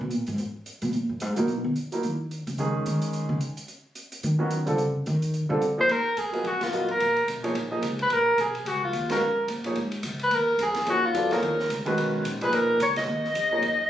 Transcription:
0.01 B2
0.11 A#2, closed hi-hat
0.27 G#2, closed hi-hat
0.38 F#2, closed hi-hat
0.66 closed hi-hat
0.82 B2, closed hi-hat
0.93 A#2, closed hi-hat
1.09 F#2
1.20 G#2, closed hi-hat
1.36 A#2 F#3 A#3 D#4 E4 A#4, closed hi-hat
1.48 B2, closed hi-hat
1.64 D#3
1.76 closed hi-hat
1.92 F#3 A#3 D#4 E4 A#4, closed hi-hat
2.03 D#3, closed hi-hat
2.31 closed hi-hat
2.47 C#3, closed hi-hat
2.58 D#3 G#3 C#4 D#4 G#4, closed hi-hat
2.86 D#3, closed hi-hat
3.02 closed hi-hat
3.13 closed hi-hat
3.29 C#3
3.41 closed hi-hat
3.57 closed hi-hat
3.68 closed hi-hat
3.95 closed hi-hat
4.12 closed hi-hat
4.23 D#3, closed hi-hat
4.39 D#3 F#3 B3 C#4 F#4
4.51 closed hi-hat
4.66 C#3 D3 G3 C4 F4 A4, closed hi-hat
4.78 closed hi-hat
5.06 D#3, closed hi-hat
5.22 closed hi-hat
5.34 closed hi-hat
5.49 C3 D3 G3 C4 F4 A4
5.62 closed hi-hat
5.77 F3 A#3 D#4 G#4 C5 D#5
5.89 A#2 A#4, ride
6.05 muted upright bass stroke
6.17 F#2 G#4, hi-hat pedal, ride
6.32 F#3 B3 F4 A#4 D#5, ride
6.44 F2 F#4, ride
6.61 F4, snare, ride
6.72 A#1 F#3 B3 F4 A#4 D#5, hi-hat pedal
6.88 A#4, ride
6.99 A#1, ride
7.16 ride
7.27 B1, hi-hat pedal, ride
7.43 F3 A#3 D#4 G#4 C#5, ride
7.54 A#1, ride
7.71 F3 A#3 D#4 G#4 D#5
7.82 C#2, hi-hat pedal, ride
7.99 B4, ride
8.10 A#1 A#4, ride
8.38 B1 G#4, hi-hat pedal, ride
8.55 ride
8.65 C#2 F#4, ride
8.82 F4, kick
8.92 D#2, hi-hat pedal, ride
9.09 G#3 C#4 F#4 A#4 B4 F5, snare, ride
9.20 F2
9.37 muted upright bass stroke, kick
9.48 A#2, hi-hat pedal, ride
9.64 F3 A#3 D#4 G#4 C#5, ride
9.75 G#2, ride
9.92 ride
10.03 C#2, hi-hat pedal, ride
10.19 B4, ride
10.30 D#2 A#4, ride
10.58 F2, hi-hat pedal, ride
10.62 G#4
10.74 snare, ride
10.86 F#2 F3 A#3 D#4 F#4 G#4 C#5, ride
11.05 F4
11.13 F2 F#3 B3 E4 A4 D5, hi-hat pedal, ride
11.31 F3 A#3 D#4 G#4 A#4 C#5, snare, ride
11.41 D#2, ride
11.59 snare
11.69 C#2, hi-hat pedal, ride
11.85 D#3 G#3 C#4 F#4 B4, muted upright bass stroke, ride
11.96 B1, ride
12.23 A#1, hi-hat pedal, ride
12.41 A#2 F3 D#4 G#4 B4, ride
12.51 B1 A#4, ride
12.79 C#2 C#5, hi-hat pedal, ride
12.96 D#5, snare, ride
13.06 D#2
13.24 snare
13.33 F2, hi-hat pedal, ride
13.51 F3 A#3 D#4 G#4 C#5
13.61 F#2, ride

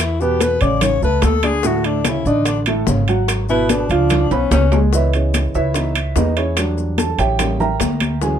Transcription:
Already playing: E2 E3 E4 E5
0.00 E4, high bongo, high conga, claves, maracas
0.20 B2 B3 G4 B4, high bongo, high conga, maracas
0.40 B4, high bongo, high conga, high timbale, maracas
0.61 A1 C#3 C#4 C#5 D5, high bongo, high conga, high timbale, maracas
0.81 C#5, high bongo, high conga, low conga, high timbale, claves, maracas
1.02 C#2 A3 A4 B4 A5, high conga, maracas
1.22 D2 A4, high bongo, low bongo, high conga, high timbale, low timbale, maracas
1.43 D3 D4 G#4 D5, high bongo, high conga, high timbale, claves, maracas
1.63 A2 A3 F#4 A4, high bongo, high conga, maracas
1.84 D4, high conga, high timbale, maracas
2.04 C#3 C#4 E4 C#5, high bongo, high conga, high timbale, claves, maracas
2.25 A1 D3 D4 D#4 D5, high conga, maracas
2.45 D4, high bongo, high conga, high timbale, maracas
2.66 A2 A3 A4, high conga, high timbale, claves, maracas
2.87 G#1 C#3 C#4 C#5, high bongo, low bongo, high conga, maracas
3.08 F#3 F#4 F#5, high timbale, maracas
3.28 high bongo, high conga, high timbale, claves, maracas
3.49 B2 B3 E4 B4, high bongo, high conga, maracas
3.69 D4, high bongo, high conga, high timbale, maracas
3.89 C#2 F3 F4 F5, high bongo, high conga, high timbale, maracas
4.10 high bongo, high conga, low conga, high timbale, claves, maracas
4.31 B1 B3 C#4 B4 B5, high conga, high timbale, maracas
4.51 C#2 C#4, high bongo, low bongo, high conga, low timbale, maracas
4.72 G#3 G#4 G#5, high bongo, high conga, low timbale, claves, maracas
4.93 E3 B3 E4 B4 C#5 D#5 E5, high bongo, high conga, maracas
5.13 C#4 E4 G#4 C#5, high conga, high timbale, maracas
5.34 high bongo, high conga, high timbale, claves, maracas
5.54 C#2 E4 B4 C#5 E5, high conga, maracas
5.74 E3 B3 D#4, high bongo, high conga, high timbale, maracas
5.95 high conga, high timbale, claves, maracas
6.16 E2 D#4 G#4 B4 D#5, high bongo, low bongo, high conga, low timbale, maracas
6.37 C#4 E4 G#4 C#5, high timbale, maracas
6.57 F#3 G3 D4, high bongo, high conga, high timbale, claves, maracas
6.77 high bongo, high conga, maracas
6.98 A4 A5, high bongo, high conga, high timbale, maracas
7.18 A1 G4 C#5 E5 G5, high bongo, high conga, high timbale, maracas
7.39 G3 A#3 C#4, high bongo, high conga, low conga, high timbale, claves, maracas
7.60 A#4 E5 G5 A#5, high conga, low conga, maracas
7.80 D2, high bongo, low bongo, high conga, high timbale, low timbale, maracas
8.00 high bongo, high conga, high timbale, claves, maracas
8.21 E3 F#3 C#4 G#4 G#5, high bongo, maracas

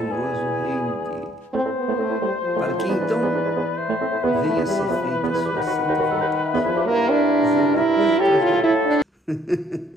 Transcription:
Already playing: F2 A3 A4 A5
0.10 E2 B3 E4 G#4 G#5
1.53 A2 A3 C4 C5
1.65 A2 C4
1.76 B3
1.88 A2 A3
1.99 A2 A3 C4
2.10 A2 E4
2.21 A2 G3 A3
2.44 F3
2.55 A2 A3
2.67 A2 C4
2.78 A2 E4
2.88 G#2 E3 B3 B4 D5
3.00 G#2 D4
3.22 G#2 B3
3.33 G#2 D4
3.45 G#2 E4
3.56 G#2 B3
3.77 C5 E5
3.89 A2 A3
4.01 A2 C4
4.11 A2 E4
4.23 E2 B3 B4
4.34 E2 E4
4.45 A3
4.56 E2 B3
4.67 E2 G3 E4
4.78 E2 G4
4.89 E2 F3 B3
5.12 E3
5.23 E2 B3
5.34 E2 E4
5.45 E2 G4
5.54 D#2 D#3 D#4 F#5
5.66 D#2 F#4
5.88 D#2 D#4
5.99 D#2 F#4
6.11 D#2 A4
6.21 D#2 D#4
6.45 E5
6.54 E2 B3
6.65 E2 F3 E4
6.76 E2 G4
6.87 G2 A#3 E4 A#4 E5
7.10 D4
7.76 E4 A#4 E5
7.98 D5
8.19 A2 E4 G4 A4 C#5
8.41 F4
8.63 E4 A4 C#5
8.86 D4

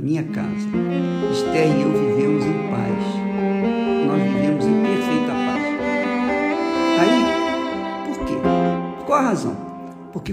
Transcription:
0.26 G#3
0.73 F3 A#3 F4
0.91 C#4
0.99 C4
1.22 G#3 G#4
1.45 F4 F5
1.69 G#3 C4 C5
1.93 G#3 G#4
2.19 G#3
2.41 G4 G5
2.68 G3
2.90 A#3 A#4
3.15 G3
3.37 G4 G5
3.62 A#3 A#4
3.86 G3 G4
4.11 G3
4.34 D4 D5
4.59 G3 A3 G4
4.83 B3
5.07 B3 B4
5.31 B3 G4 G5
5.55 D4 D5
5.79 B3 D4 B4
6.03 B3
6.27 D4 G4 G5
6.52 E4
6.75 C4 C5
7.23 G4 G5
7.47 C4 C5
7.72 G3 G4
8.20 C4 C5
8.43 F3 C4 F4 G#4 C5 F5

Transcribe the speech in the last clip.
minha casa, Esther e eu vivemos em paz. Nós vivemos em perfeita paz. Aí, por quê? Qual a razão? Porque